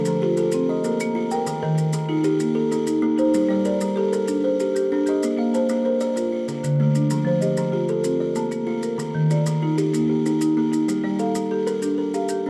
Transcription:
Already playing: A4 C5
0.05 F3, maracas
0.22 F4 G4
0.37 A4, maracas
0.52 C4, maracas
0.69 D#5
0.84 A#3 A#4, maracas
1.00 A#3, maracas
1.15 F4
1.31 A#4 G5, maracas
1.46 D#3, maracas
1.62 D#3 A#4
1.78 A#4, maracas
1.93 D#3, maracas
2.09 D#4 F4
2.24 G4, maracas
2.40 A#3, maracas
2.55 A4
2.72 D#4, maracas
2.87 D#4, maracas
3.03 A#3
3.18 D#4 C5, maracas
3.34 G3, maracas
3.49 G3 D5
3.65 A#4 D5, maracas
3.81 G3, maracas
3.96 G4 A4
4.13 A#4, maracas
4.28 D4, maracas
4.44 C5
4.60 G4, maracas
4.75 G4, maracas
4.92 D4
5.06 G4 D#5, maracas
5.23 A#3, maracas
5.38 A#3 F5
5.54 C5 A5, maracas
5.69 A#3, maracas
5.85 A#4 C5
6.01 D5, maracas
6.16 F4 A#4, maracas
6.32 F4
6.47 D3 C5, maracas
6.63 D3, maracas
6.80 A3
6.95 D4, maracas
7.10 F3, maracas
7.25 F3 C5
7.41 G4 D#5, maracas
7.57 F3, maracas
7.72 F4 G4
7.88 A4, maracas
8.04 C4 F4, maracas
8.20 D5
8.36 A#3 A5, maracas
8.51 A#3, maracas
8.67 F4
8.83 A#4, maracas
8.98 D#3, maracas
9.15 D#3
9.30 F4 D5, maracas
9.46 D#3, maracas
9.62 D#4 F4
9.78 G4, maracas
9.93 A#3 D#4, maracas
10.09 G4
10.26 D#4, maracas
10.41 D#4, maracas
10.57 A#3
10.72 D#4, maracas
10.88 G3, maracas
11.04 G3 D5
11.19 A4 F5, maracas
11.35 G3, maracas
11.51 G4 A4
11.67 A#4, maracas
11.82 D4 G4, maracas
11.98 A#4
12.14 G4 F5, maracas
12.29 G4, maracas
12.46 D4

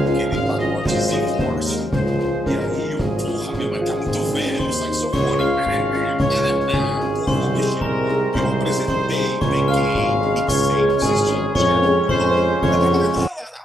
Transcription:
Already playing: C#2 F3 G#3 F5
0.06 G#3 C#4 D#4 F4, snare
0.31 G#1 C#4 F5, concert bass drum, snare
0.45 snare
0.58 G#3 C#4 F4 D#5, snare
0.85 G#1 F#3 G#3 F4 C5, concert bass drum, snare, crash
1.12 G#3 D#4 F#4 D#5, snare
1.26 snare
1.39 D#2 F#3 G#3 D#4 C5, concert bass drum, snare
1.66 G#3 D#4 F#4 A#4
1.79 snare
1.93 C#2 F3 G#3 F4 C5, concert bass drum, snare
2.06 snare
2.19 G#3 C#4 F4, snare
2.45 G#1 C#4 A#4, concert bass drum, snare
2.60 snare
2.73 G#3 C#4 D#4 F4, snare
2.99 G#1 F3 C#4 F4 G#4, concert bass drum, snare
3.26 G#3 C#4 F4, snare
3.40 snare
3.53 G#1 C#4, concert bass drum, snare
3.79 G#3 C#4 F4
3.93 snare
4.06 G#1 D#3 C4 D#4, concert bass drum, snare
4.33 G#3 C4 C#4 D#4
4.59 D#2 D#4 C5 C6, concert bass drum, snare
4.87 G#3 C4 D#4
5.00 F4
5.12 C#2 G#3 C#4 C#5 C#6, concert bass drum, snare, crash
5.27 snare
5.39 G#3 C#4 F4 F5 F6, snare
5.66 G#1, concert bass drum
5.93 G#3 C#4 F4, snare
6.20 C#2 C#5 C#6, concert bass drum, snare
6.47 G#3 C#4 F4
6.60 snare
6.73 G#1 G#4 G#5, concert bass drum, snare
7.00 G#3 C#4 F4, snare
7.27 C2 G#3 C4 C5 C6, concert bass drum, snare, crash
7.41 snare
7.54 G#3 D#4 G#4, snare
7.80 C2 A#4 A#5, concert bass drum
8.08 G#3 D#4 G#4, snare
8.34 C2 C5 C6, concert bass drum, snare
8.61 G#3 D#4 G#4
8.75 snare
8.88 C2 C5 C6, concert bass drum, snare
9.14 G#3 D#4 G#4, snare
9.41 C#2 G#3 C#4 C#5 C#6, concert bass drum, snare, crash
9.55 snare
9.68 G#3 C#4 G#4 F5 F6, snare
9.95 G#1, concert bass drum
10.22 G#3 C#4 G#4, snare
10.48 C#2 C#5 C#6, concert bass drum, snare
10.75 G#3 C#4 G#4
10.89 snare
11.02 G#1 G#4 G#5, concert bass drum, snare
11.28 G#3 C#4 G#4, snare
11.54 F2 G#3 C#4 C#5 C#6, concert bass drum, snare, crash
11.69 snare
11.82 G#3 C#4 G#4, snare
12.09 F2 C5 C6, concert bass drum
12.36 G#3 C#4 G#4, snare
12.62 F2 C#5 C#6, concert bass drum, snare
12.89 G#3 C#4 G#4
13.16 F2, concert bass drum, snare

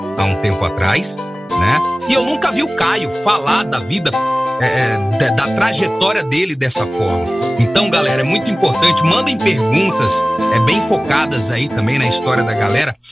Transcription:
Already playing: G2 G3 B3 D4
0.02 G4 B4 D5 E5 B5
0.17 D3 G4 B4 D5 G5 B5, shaker
0.51 B4 D5 G5 B5, shaker
0.67 B4 D5 B5
0.83 G3 B3 D4 B4 D5 G5 B5, shaker
1.17 B4 D5 G5 B5, shaker
1.34 B4 D5 B5
1.49 F2 A4 C5 F5 C6, shaker
1.83 A4 C5 F5, shaker
2.00 C5 F5 B5
2.06 A5
2.15 A3 C4 F4 A4 C5 F5, shaker
2.49 F4 A4 C5 E5 F5
2.65 A4 C5 F5
2.81 C3 A4 C5 F5, shaker
3.13 A4 C5 F5, shaker
3.30 C5 F5
3.47 A3 C4 F4 A4 C5 F5, shaker
3.79 A4 C5 F5
3.96 C5 F5
4.12 C3 E4 G4 C5 E5 G5 C6, shaker
4.45 E4 C5 E5 G5, shaker
4.62 E4 A4 C5 G5 A5
4.78 G3 C4 E4 G4 C5 E5 G5, shaker
5.11 E4 C5 E5 G5
5.28 E4 C5 E5 G5
5.44 A2 E4 A4 C5 E5 G5 A5, shaker
5.77 E4 A4 C5 E5 A5, shaker
5.94 E4 C5 A5
6.75 F2 A4 C5 F5 A5, shaker
6.92 A4 G5
7.07 A3 C4 F4 A4 C5 F5
7.25 G4 C5 F5 G5
7.30 F5
7.41 C3 A4 C5 F5, shaker
7.56 F4 F5
7.63 E5
7.75 A3 C4 F4 A4 C5 F5
7.91 G4 C5 D5 F5
8.08 C3 E4 G4 C5 E5 G5, shaker
8.24 E4 E5
8.40 G3 C4 E4 C5 E5 G5
8.57 E4 G4 C5 G5
8.73 G2 E4 C5 E5 G5 C6, shaker
9.06 G3 C4 E4 C5 E5 G5
9.23 E4 C5 G5
9.39 A2 E4 A4 C5 E5 A5, shaker
9.57 A4 B5
9.61 A5
9.72 A3 C4 E4 A4 E5 A5
9.89 E4 A4 C5 A5 D6
9.93 C6
10.05 E2 E4 A4 E5 A5, shaker
10.38 A3 C4 E4 A4 C5 E5 A5 C6
10.55 E4 A4 A5
10.71 E2 E4 A4 C5 E5 A5, shaker
10.89 G4 G5
11.03 A3 C4 E4 A4 E5 A5
11.20 E4 A4 A5
11.36 E2 E4 A4 E5 A5, shaker
11.69 A3 C4 E4 A4 E5 A5
11.87 E4 A4 A5
12.02 F2 A4 C5 F5 A5, shaker
12.21 A4 G5 A5
12.35 A3 C4 F4 A4 C5 F5
12.53 G4 C5 F5
12.68 C3 A4 C5 F5, shaker

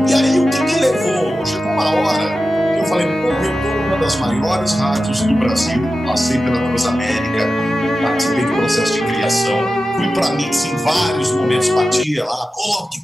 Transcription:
Already playing: G#2 D#3 C4
0.00 G#3
0.23 D#3
0.47 C#4 F#4
0.61 D#4
0.71 D#3 E4
0.83 F#4
0.93 G#3 G#4
1.01 A4
1.08 G#4
1.16 D#3 F#4
1.30 E4
1.41 G#2 D#4
1.64 G#3
1.89 D#3
2.11 G#3
2.35 E4 F#4
2.57 D#3
2.81 G#3 D#4
3.04 D#3
3.29 C#2 C#4
3.54 G#2
3.79 E3
4.03 G#2
4.25 G#3
4.48 G#2
4.71 E3
4.95 G#2
5.19 E2 A3
5.37 B3
5.43 B2
5.49 C#4
5.59 D#4
5.66 E3 E4
5.75 F#4
5.83 E4
5.90 B2 D#4
6.04 C#4
6.13 G#3 B3
6.37 B2
6.62 E3
6.87 B2
7.10 A2 C#4
7.34 A3
7.59 E3
7.83 A3
8.07 C#4
8.30 A3
8.53 E3 G#4
8.78 A3
9.00 A#2 G4
9.25 A#3
9.49 G3
9.73 A#3
9.98 C#4
10.22 A#3
10.46 G3 F4
10.71 A#3
10.93 G#2 F#4
11.20 D#3
11.44 G#3
11.67 D#3
11.92 C4

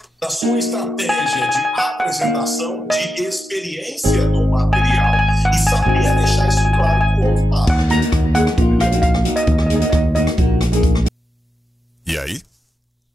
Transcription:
0.42 A#3 D#4 F#4
1.09 G#5
1.18 G#5
1.26 G#5
1.33 G#5
1.42 G#5
1.49 G#5
1.55 G#5
1.65 G#5
1.78 F#5
2.00 F#5
2.21 A#3 D#4 F#4 F5
2.90 D#5
4.04 G#1 C4 D#4 G#4
4.73 G#5
4.82 G#5
4.90 G#5
4.98 G#5
5.04 G#5
5.13 G#5
5.19 G#5
5.29 G#5
5.45 F#5
5.67 G#5
5.74 G#5
5.83 G#1 C4 D#4 F#4 G#5
5.89 G#5
5.96 G#5
6.05 G#5
6.10 G#5
6.16 G#5
6.24 G#5
6.31 G#5
6.41 G#5
6.48 G#5
6.57 G#5
6.65 G#5
6.73 G#5
6.80 G#5
6.87 G#5
6.93 G#5
7.01 G#5
7.22 C4 D#4 G#4
7.67 D#2 F#5, kick, crash
7.79 cross-stick
7.89 A#3 D#4 F#4 A#5, closed hi-hat
8.01 A#3 D#4 F#4, closed hi-hat
8.12 D#2, kick, cross-stick, closed hi-hat
8.35 A#3 D#4 G#4 F#5, closed hi-hat
8.47 cross-stick, closed hi-hat
8.58 A#1 A#3 D#4 F4, kick, closed hi-hat
8.80 F5, cross-stick, closed hi-hat
8.92 A#3 D#4 F#4, closed hi-hat
9.02 F5, kick, closed hi-hat
9.14 cross-stick
9.24 A#3 D#4 F#4, closed hi-hat
9.36 D#5, closed hi-hat
9.43 D#5, closed hi-hat
9.47 D#2, kick
9.52 D#5
9.58 D#5, cross-stick
9.66 A#3 G#4 D#5, closed hi-hat
9.71 D#4
9.76 A#3 D#4 D#5
9.80 F#4 D#5, closed hi-hat
9.90 D#2 D#5, kick, cross-stick, closed hi-hat
9.95 D#5
10.15 A#3 D#4 F#4 D#5, closed hi-hat
10.27 cross-stick, closed hi-hat
10.37 A#1 A#3 D#4 F#4, kick, closed hi-hat
10.61 cross-stick, closed hi-hat
10.72 A#3 D#4 G#4, closed hi-hat
10.83 kick, closed hi-hat
10.95 cross-stick
11.05 A#3 D#4

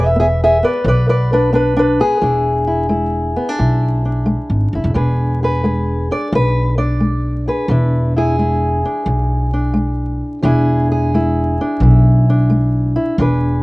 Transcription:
Already playing: E1 E3 B4
0.00 E5
0.16 B3 G#4
0.21 E5
0.44 G#4 E5
0.63 B3 B4 D5
0.84 B1 E3 B4
0.89 D5
1.09 B4 D5
1.33 D4 B4
1.53 B3 D4 B4
1.77 D4 B4
2.00 B3 G#4
2.21 E1 E3 D4 E4
2.67 E4
2.89 G#3 E4
3.36 B3
3.49 D4
3.59 B1 B2 E4
4.05 D4
4.26 G#3
4.50 G#1
4.73 F#1 E4
4.84 E1
4.94 E1 E3 D4 G#4 B4
5.43 G#4 B4
5.64 G#3 G#4
6.11 D4 D5
6.32 B1 B2 B4
6.78 D4 D5
7.00 G#3
7.48 G#4 B4
7.68 E1 E3 D4 E4
8.16 E4 G#4
8.39 G#3 E4
8.85 D4
9.06 B1 B2
9.54 D4
9.74 G#3
10.42 E1 E3 D4 E4 G#4
10.92 G#4
11.14 G#3 E4
11.61 D4
11.80 B1 B2 E4
12.30 D4
12.50 G#3
12.96 E4
13.18 E1 E3 D4 G#4 B4

